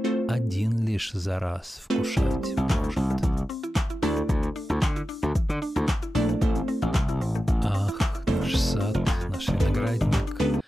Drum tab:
HH |----------------|xxoxxxoxxxoxxxox|xxoxxxoxxxoxxxox|xxoxxxoxxxoxxxox|
SH |----------------|xxxxxxxxxxxxxxxx|xxxxxxxxxxxxxxxx|xxxxxxxxxxxxxxxx|
CP |----------------|----x-------x---|----x-------x---|----x-------x---|
SD |----------------|----o-------o---|----o-------o---|----o-------o---|
BD |----------------|o---o---o---o---|o---o---o---o---|o---o---o---o---|

HH |xxoxxxo-xxoxxxox|
SH |xxxxxxxxxxxxxxxx|
CP |----x--x----x---|
SD |----o-------o---|
BD |o---o---o---o---|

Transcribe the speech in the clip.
один лишь за раз вкушать может. Ах, наш сад, наш виноградник,